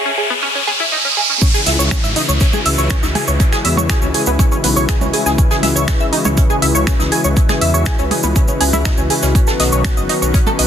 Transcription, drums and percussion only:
1.41 kick loud
1.41 closed hi-hat medium
1.41 cabasa medium
1.54 snare soft
1.54 cabasa soft
1.66 snare soft
1.66 closed hi-hat medium
1.66 open hi-hat loud
1.80 cabasa medium
1.91 finger snap loud
1.91 kick loud
1.91 snare loud
1.91 closed hi-hat medium
1.91 percussion blips medium
1.91 cabasa medium
2.04 cabasa soft
2.16 closed hi-hat medium
2.16 open hi-hat medium
2.29 cabasa medium
2.40 kick loud
2.40 closed hi-hat loud
2.40 cabasa medium
2.53 percussion blips loud
2.53 cabasa soft
2.66 closed hi-hat medium
2.66 open hi-hat loud
2.78 cabasa medium
2.90 finger snap loud
2.90 kick loud
2.90 snare loud
2.90 closed hi-hat medium
2.90 cabasa medium
3.03 snare medium
3.03 cabasa soft
3.15 closed hi-hat medium
3.15 open hi-hat medium
3.15 percussion blips medium
3.28 cabasa medium
3.40 kick loud
3.40 closed hi-hat medium
3.40 cabasa medium
3.52 finger snap soft
3.52 snare medium
3.52 cabasa soft
3.65 closed hi-hat medium
3.65 open hi-hat loud
3.77 percussion blips medium
3.77 cabasa medium
3.89 finger snap loud
3.89 kick loud
3.89 snare loud
3.89 closed hi-hat medium
3.89 cabasa medium
4.02 cabasa soft
4.14 closed hi-hat medium
4.14 open hi-hat loud
4.26 cabasa medium
4.39 kick loud
4.39 closed hi-hat medium
4.39 percussion blips medium
4.39 cabasa medium
4.52 cabasa soft
4.63 closed hi-hat medium
4.63 open hi-hat loud
4.76 cabasa medium
4.89 finger snap loud
4.89 kick loud
4.89 snare loud
4.89 closed hi-hat medium
4.89 cabasa medium
5.01 percussion blips medium
5.01 cabasa soft
5.13 closed hi-hat medium
5.13 open hi-hat medium
5.26 snare soft
5.26 cabasa medium
5.38 kick loud
5.38 closed hi-hat medium
5.38 cabasa medium
5.50 snare soft
5.50 cabasa soft
5.63 snare soft
5.63 closed hi-hat medium
5.63 open hi-hat loud
5.63 percussion blips medium
5.76 cabasa medium
5.88 finger snap loud
5.88 kick loud
5.88 snare loud
5.88 closed hi-hat medium
5.88 cabasa medium
6.00 cabasa soft
6.13 closed hi-hat medium
6.13 open hi-hat loud
6.25 percussion blips medium
6.25 cabasa medium
6.37 kick loud
6.37 closed hi-hat loud
6.37 cabasa medium
6.50 cabasa soft
6.62 closed hi-hat medium
6.62 open hi-hat loud
6.75 cabasa medium
6.87 finger snap loud
6.87 kick loud
6.87 snare loud
6.87 closed hi-hat medium
6.87 percussion blips medium
6.87 cabasa medium
7.00 snare soft
7.00 cabasa soft
7.12 closed hi-hat medium
7.12 open hi-hat loud
7.24 cabasa medium
7.37 kick loud
7.37 closed hi-hat medium
7.37 cabasa medium
7.49 finger snap soft
7.49 snare medium
7.49 percussion blips medium
7.49 cabasa soft
7.61 closed hi-hat medium
7.61 open hi-hat loud
7.74 cabasa medium
7.86 finger snap loud
7.86 kick loud
7.86 snare loud
7.86 closed hi-hat medium
7.86 cabasa medium
7.99 cabasa soft
8.11 closed hi-hat medium
8.11 open hi-hat loud
8.11 percussion blips medium
8.23 cabasa medium
8.36 kick loud
8.36 closed hi-hat medium
8.36 cabasa medium
8.48 cabasa soft
8.61 closed hi-hat medium
8.61 open hi-hat loud
8.73 percussion blips medium
8.73 cabasa medium
8.85 finger snap loud
8.85 kick loud
8.85 snare loud
8.85 closed hi-hat medium
8.85 cabasa medium
8.98 cabasa soft
9.10 closed hi-hat medium
9.10 open hi-hat loud
9.22 snare soft
9.22 cabasa medium
9.35 kick loud
9.35 closed hi-hat medium
9.35 cabasa medium
9.47 snare soft
9.47 cabasa soft
9.60 snare soft
9.60 closed hi-hat medium
9.60 open hi-hat loud
9.72 cabasa medium
9.85 finger snap loud
9.85 kick loud
9.85 snare loud
9.85 closed hi-hat medium
9.85 percussion blips medium
9.85 cabasa medium
9.97 cabasa soft
10.09 closed hi-hat medium
10.09 open hi-hat medium
10.22 cabasa medium
10.34 kick loud
10.34 closed hi-hat medium
10.34 cabasa medium
10.47 percussion blips medium
10.47 cabasa soft
10.59 closed hi-hat medium
10.59 open hi-hat loud

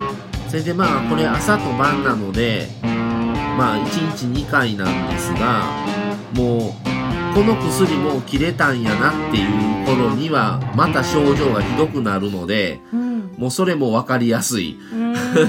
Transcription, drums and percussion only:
0.09 closed hi-hat medium
0.33 kick loud
0.33 closed hi-hat medium
0.58 closed hi-hat medium
0.84 snare loud
0.84 closed hi-hat medium
1.09 closed hi-hat medium
1.34 kick loud
1.34 closed hi-hat medium
1.59 closed hi-hat medium
1.84 snare loud
1.84 closed hi-hat medium
2.10 closed hi-hat medium
2.34 kick loud
2.34 closed hi-hat medium
2.60 closed hi-hat medium
2.86 snare medium
3.10 mid tom medium
3.22 floor tom medium
3.35 kick medium
3.35 closed hi-hat medium
3.60 closed hi-hat medium
3.86 snare medium
3.86 closed hi-hat medium
4.10 closed hi-hat medium
4.35 kick loud
4.35 closed hi-hat medium
4.61 closed hi-hat medium
4.85 snare loud
4.85 closed hi-hat medium
5.11 kick medium
5.11 closed hi-hat medium
5.36 kick loud
5.36 closed hi-hat medium
5.62 closed hi-hat medium
5.76 snare soft
5.87 snare loud
5.87 closed hi-hat medium
6.11 closed hi-hat medium
6.35 kick loud
6.35 closed hi-hat medium
6.60 closed hi-hat medium
6.85 snare loud
6.85 closed hi-hat medium
7.11 kick medium
7.11 closed hi-hat medium
7.35 kick loud
7.35 closed hi-hat medium
7.61 closed hi-hat medium
7.75 snare soft
7.85 snare loud
7.85 closed hi-hat medium
8.10 closed hi-hat medium
8.35 kick loud
8.35 closed hi-hat medium
8.61 closed hi-hat medium
8.87 snare loud
8.87 closed hi-hat medium
9.11 closed hi-hat medium
9.36 kick loud
9.36 closed hi-hat medium
9.60 closed hi-hat medium
9.86 snare loud
9.86 closed hi-hat medium
10.11 closed hi-hat medium
10.36 high tom medium
10.61 mid tom medium
10.73 mid tom medium
10.86 mid tom medium
11.11 floor tom medium
11.25 snare medium
11.36 kick loud
11.36 snare medium
11.61 kick medium
11.61 crash medium

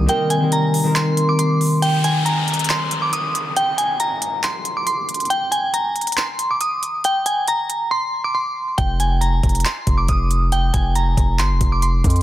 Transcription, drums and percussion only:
0.09 closed hi-hat medium
0.30 closed hi-hat medium
0.52 closed hi-hat medium
0.74 open hi-hat medium
0.96 clap loud
0.96 closed hi-hat loud
1.17 closed hi-hat medium
1.39 closed hi-hat medium
1.61 open hi-hat medium
1.82 closed hi-hat medium
2.04 closed hi-hat medium
2.26 closed hi-hat medium
2.48 closed hi-hat soft
2.54 closed hi-hat medium
2.59 closed hi-hat medium
2.64 closed hi-hat medium
2.70 clap loud
2.91 closed hi-hat medium
3.13 closed hi-hat medium
3.35 closed hi-hat medium
3.56 closed hi-hat medium
3.78 closed hi-hat medium
4.00 closed hi-hat medium
4.22 closed hi-hat medium
4.43 clap loud
4.43 closed hi-hat medium
4.65 closed hi-hat loud
4.87 closed hi-hat medium
5.09 closed hi-hat medium
5.14 closed hi-hat medium
5.20 closed hi-hat medium
5.25 closed hi-hat soft
5.30 closed hi-hat medium
5.52 closed hi-hat medium
5.74 closed hi-hat medium
5.96 closed hi-hat soft
6.01 closed hi-hat medium
6.07 closed hi-hat medium
6.12 closed hi-hat medium
6.17 clap loud
6.17 closed hi-hat medium
6.39 closed hi-hat loud
6.61 closed hi-hat medium
6.83 closed hi-hat medium
7.04 closed hi-hat medium
7.26 closed hi-hat medium
7.48 closed hi-hat medium
7.70 closed hi-hat medium
8.78 kick loud
8.78 closed hi-hat medium
9.00 closed hi-hat medium
9.22 closed hi-hat medium
9.43 kick medium
9.43 closed hi-hat soft
9.49 closed hi-hat medium
9.55 closed hi-hat medium
9.60 closed hi-hat medium
9.65 clap loud
9.65 closed hi-hat medium
9.87 kick medium
9.87 closed hi-hat loud
10.08 kick loud
10.08 closed hi-hat medium
10.31 closed hi-hat medium
10.52 closed hi-hat medium
10.74 kick medium
10.74 closed hi-hat medium
10.95 closed hi-hat medium
11.17 kick medium
11.17 closed hi-hat medium
11.39 clap loud
11.39 closed hi-hat medium
11.61 kick medium
11.61 closed hi-hat medium
11.82 closed hi-hat medium
12.04 kick loud
12.04 closed hi-hat medium
12.10 closed hi-hat medium
12.16 closed hi-hat medium

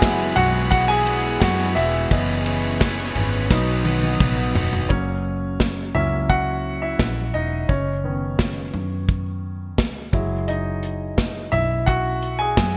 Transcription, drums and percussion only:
0.02 kick loud
0.02 snare loud
0.02 ride medium
0.36 floor tom medium
0.36 ride medium
0.71 kick loud
0.71 ride medium
1.07 ride medium
1.42 kick loud
1.42 snare loud
1.42 ride medium
1.77 ride medium
2.11 kick loud
2.11 ride medium
2.46 ride medium
2.81 kick loud
2.81 snare loud
2.81 ride medium
3.15 floor tom medium
3.15 ride soft
3.51 kick loud
3.51 snare medium
3.85 high tom medium
4.03 high tom medium
4.20 kick loud
4.20 mid tom medium
4.55 floor tom loud
4.73 floor tom medium
4.90 kick medium
5.60 kick medium
5.60 snare loud
5.95 floor tom medium
6.30 kick medium
6.99 kick loud
6.99 snare loud
7.69 kick medium
8.39 kick medium
8.39 snare loud
8.74 floor tom medium
9.09 kick loud
9.78 kick loud
9.78 snare loud
10.13 kick medium
10.48 closed hi-hat medium
10.83 closed hi-hat medium
11.18 kick loud
11.18 snare loud
11.18 closed hi-hat medium
11.52 closed hi-hat medium
11.52 floor tom medium
11.87 kick medium
11.87 closed hi-hat medium
12.22 closed hi-hat medium
12.57 kick loud
12.57 snare loud
12.57 closed hi-hat medium

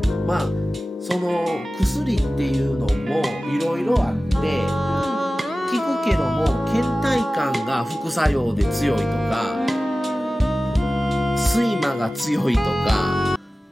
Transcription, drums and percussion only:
0.03 kick medium
0.03 closed hi-hat medium
0.40 closed hi-hat soft
0.74 closed hi-hat soft
1.11 cross-stick loud
1.11 closed hi-hat medium
1.46 closed hi-hat medium
1.83 kick medium
1.83 closed hi-hat soft
2.18 kick medium
2.18 closed hi-hat medium
2.54 closed hi-hat soft
2.89 kick medium
2.89 closed hi-hat soft
3.24 cross-stick loud
3.24 closed hi-hat medium
3.60 closed hi-hat medium
3.96 kick medium
3.96 closed hi-hat soft
4.31 kick medium
4.31 closed hi-hat medium
4.68 closed hi-hat soft
5.03 closed hi-hat soft
5.39 cross-stick loud
5.39 closed hi-hat medium
5.75 closed hi-hat soft
6.11 kick medium
6.11 closed hi-hat soft
6.46 kick medium
6.46 closed hi-hat medium
6.83 closed hi-hat soft
7.18 closed hi-hat soft
7.54 cross-stick medium
7.54 closed hi-hat medium
7.90 closed hi-hat medium
8.26 kick medium
8.26 closed hi-hat soft
8.61 kick loud
8.61 closed hi-hat medium
8.98 closed hi-hat soft
9.32 closed hi-hat soft
9.68 cross-stick loud
9.68 closed hi-hat medium
10.04 closed hi-hat medium
10.40 kick medium
10.40 closed hi-hat soft
10.75 kick medium
10.75 closed hi-hat medium
11.11 closed hi-hat soft
11.46 kick medium
11.46 closed hi-hat soft
11.82 cross-stick loud
11.82 closed hi-hat medium
12.18 closed hi-hat soft
12.54 kick medium
12.54 closed hi-hat soft
12.89 kick loud
12.89 closed hi-hat medium
13.25 closed hi-hat soft

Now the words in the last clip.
まあ、その薬っていうのもいろいろあって、うん。効くけども倦怠感が副作用で強いとか、うん。睡魔が強いとか